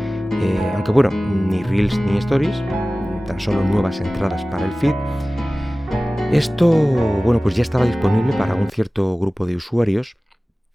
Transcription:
0.00 0.53 A1 medium
0.00 0.54 A2 medium
0.00 0.26 F#3 medium
0.00 0.26 C4 medium
0.00 0.26 E4 medium
0.00 0.51 E4 medium
0.00 0.52 C5 medium
0.00 0.53 D5 medium
0.00 0.54 F#5 medium
0.30 1.06 G#3 medium
0.30 1.06 B3 medium
0.30 1.07 D#4 medium
0.56 1.59 E2 medium
0.56 1.60 E3 medium
0.56 2.65 B4 soft
0.56 2.66 D#5 medium
0.56 2.67 G#5 medium
1.10 1.63 G#3 medium
1.10 1.63 B3 medium
1.10 1.64 D#4 medium
1.64 2.66 B1 medium
1.64 2.67 B2 medium
1.91 2.40 G#3 medium
1.91 2.40 B3 medium
1.91 2.40 D#4 medium
2.43 3.46 F#3 medium
2.43 3.46 C4 medium
2.43 3.46 E4 medium
2.67 3.73 G#1 medium
2.67 3.74 G#2 medium
2.67 4.78 F#4 medium
2.67 4.79 C5 medium
2.67 4.80 E5 medium
2.73 4.56 G#5 medium
3.51 3.99 F#3 medium
3.51 4.00 C4 medium
3.51 4.00 E4 medium
3.77 4.80 D#2 medium
4.04 4.53 F#3 medium
4.04 4.53 C4 medium
4.04 4.53 E4 medium
4.30 4.55 F#5 medium
4.58 5.33 E3 medium
4.58 5.33 B3 medium
4.58 5.33 D#4 medium
4.58 4.82 G#5 soft
4.83 5.86 C#2 medium
4.83 5.88 C#3 medium
4.83 5.88 C#5 medium
4.83 5.89 D#5 medium
4.83 5.90 B5 medium
5.37 5.73 E3 medium
5.37 5.73 B3 medium
5.37 5.73 D#4 medium
5.88 6.93 A#1 medium
5.88 6.95 A#2 medium
5.88 6.13 G#3 medium
5.88 6.13 D4 medium
5.88 6.93 F#4 medium
5.88 6.95 A#4 soft
5.92 6.13 F#4 medium
5.92 6.96 D5 medium
5.92 6.97 G#5 medium
6.18 6.66 G#3 medium
6.18 6.67 D4 medium
6.18 6.67 F#4 medium
6.71 7.73 A3 soft
6.71 7.73 C#4 medium
6.71 7.74 F#4 medium
6.95 8.00 D#2 medium
6.95 7.77 D#3 medium
6.95 8.01 F#4 medium
6.95 8.02 C#5 medium
6.99 8.03 D#5 medium
6.99 8.04 A5 medium
7.77 8.26 F#3 medium
7.77 8.27 A3 medium
7.77 8.27 C4 medium
8.01 8.70 G#1 medium
8.01 8.70 G#2 soft
8.01 8.70 G#4 medium
8.01 8.70 C5 soft
8.01 8.70 F#5 medium
8.07 8.70 A5 medium
8.31 8.70 F#3 medium
8.31 8.70 A3 medium
8.31 8.70 C4 medium

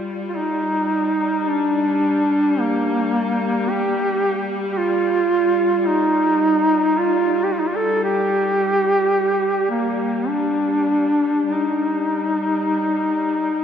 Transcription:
0.00 11.47 G3 soft
0.29 0.39 F4 medium
0.37 1.50 D#4 medium
1.49 2.61 D4 medium
2.60 3.71 A#3 medium
3.69 4.52 G4 medium
4.72 4.79 G4 medium
4.77 5.80 F4 loud
5.80 5.89 F4 medium
5.87 6.99 D#4 loud
6.98 7.45 F4 medium
7.44 7.54 G4 medium
7.53 7.61 F4 medium
7.59 7.70 D#4 medium
7.69 7.78 F4 medium
7.76 8.03 A4 medium
8.04 9.66 G4 loud
9.70 10.30 A#3 medium
10.28 11.53 D4 medium
11.49 13.64 G3 soft
11.49 13.64 D#4 medium

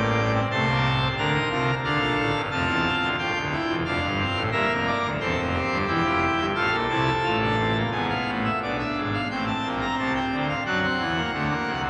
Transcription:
0.00 0.41 A1 medium
0.00 0.40 A2 medium
0.00 0.20 A#3 medium
0.00 0.40 D5 medium
0.00 0.32 G5 medium
0.34 0.48 C4 medium
0.50 1.08 C2 medium
0.50 1.08 C3 medium
0.50 0.65 A3 medium
0.50 1.08 C5 medium
0.50 1.08 A5 medium
0.66 0.87 A#3 medium
1.01 1.15 C4 medium
1.17 1.38 D2 medium
1.17 1.38 D3 medium
1.17 1.32 D4 medium
1.17 1.75 A#4 medium
1.17 1.75 A#5 medium
1.34 1.48 D#4 medium
1.50 1.71 C2 medium
1.50 1.71 C3 medium
1.50 1.71 F4 medium
1.84 1.98 D2 medium
1.84 1.98 D3 medium
1.84 2.41 D4 loud
1.84 2.41 A4 medium
1.84 2.41 F5 medium
2.00 2.15 A#1 medium
2.00 2.15 A#2 medium
2.17 2.31 A1 medium
2.17 2.31 A2 medium
2.33 2.48 G1 medium
2.33 2.48 G2 medium
2.51 2.65 F1 medium
2.51 2.65 F2 medium
2.51 3.08 C4 medium
2.51 3.16 F4 medium
2.51 3.08 A5 medium
2.66 2.88 E1 medium
2.66 2.88 E2 medium
3.01 3.16 D1 medium
3.01 3.15 D2 medium
3.18 3.32 C1 medium
3.18 3.32 C2 medium
3.18 3.39 F4 medium
3.18 3.76 G5 medium
3.35 3.55 D1 medium
3.35 3.56 D2 medium
3.52 3.72 E4 medium
3.69 3.83 E1 medium
3.69 3.83 E2 medium
3.85 3.99 F1 medium
3.85 3.99 F2 medium
3.85 4.06 D4 medium
3.85 4.42 F5 medium
4.02 4.23 G1 medium
4.02 4.23 G2 medium
4.19 4.40 C4 medium
4.35 4.50 A1 medium
4.35 4.49 A2 medium
4.51 4.66 G1 medium
4.51 4.66 G2 medium
4.51 5.10 A#3 medium
4.51 5.10 A#4 medium
4.51 4.73 E5 medium
4.69 4.90 F1 medium
4.69 4.90 F2 medium
4.86 5.07 D5 medium
5.03 5.17 D1 medium
5.03 5.17 D2 medium
5.20 5.34 E1 medium
5.20 5.34 E2 medium
5.20 5.78 C4 medium
5.20 5.40 A4 medium
5.20 5.78 C5 medium
5.37 5.57 F1 medium
5.37 5.57 F2 medium
5.53 6.40 G4 medium
5.70 5.84 G1 medium
5.70 5.85 G2 medium
5.87 6.02 E1 loud
5.87 6.01 E2 loud
5.87 6.45 E4 medium
5.87 6.45 G5 medium
6.03 6.25 F1 loud
6.03 6.24 F2 loud
6.38 6.52 G1 medium
6.38 6.52 G2 medium
6.55 6.70 A1 medium
6.55 6.69 A2 medium
6.55 6.76 F4 medium
6.55 7.73 A4 medium
6.55 6.76 F5 medium
6.72 6.87 A#1 medium
6.72 6.87 A#2 medium
6.89 7.10 C2 medium
6.89 7.10 C3 medium
6.89 7.10 E4 medium
6.89 7.77 A5 medium
7.24 7.83 A1 medium
7.24 7.82 A2 loud
7.24 7.38 F4 medium
7.41 7.55 D4 medium
7.58 7.73 C4 medium
7.75 7.90 A#3 medium
7.92 8.13 G#1 medium
7.92 8.13 G#2 medium
7.92 8.51 B3 medium
7.92 8.06 G#5 medium
8.09 8.31 F5 medium
8.27 8.48 A1 medium
8.27 8.48 A2 medium
8.45 8.59 E5 medium
8.62 8.83 B1 medium
8.62 8.83 B2 medium
8.62 9.21 D4 medium
8.62 8.77 D5 medium
8.79 9.00 E5 medium
8.96 9.17 G#1 medium
8.96 9.17 G#2 medium
9.14 9.28 F5 medium
9.30 9.51 A1 medium
9.30 9.51 A2 medium
9.30 10.47 C4 medium
9.30 9.45 G5 medium
9.47 9.68 A5 medium
9.64 9.85 A#1 medium
9.64 9.85 A#2 medium
9.81 9.96 A#5 medium
9.99 10.19 C2 medium
9.99 10.19 C3 medium
9.99 10.13 A5 medium
10.15 10.36 G5 medium
10.32 10.53 D2 medium
10.32 10.53 D3 medium
10.49 10.63 F5 medium
10.65 10.87 F#2 medium
10.65 10.86 F#3 medium
10.65 10.80 D4 medium
10.65 11.81 F#5 medium
10.83 11.04 C4 medium
11.00 11.21 E2 medium
11.00 11.20 E3 medium
11.16 11.31 A#3 medium
11.33 11.54 D2 medium
11.33 11.54 D3 medium
11.33 11.47 A3 medium
11.50 11.71 A#3 medium
11.66 11.87 C2 medium
11.66 11.87 C3 medium
11.83 11.90 C4 medium

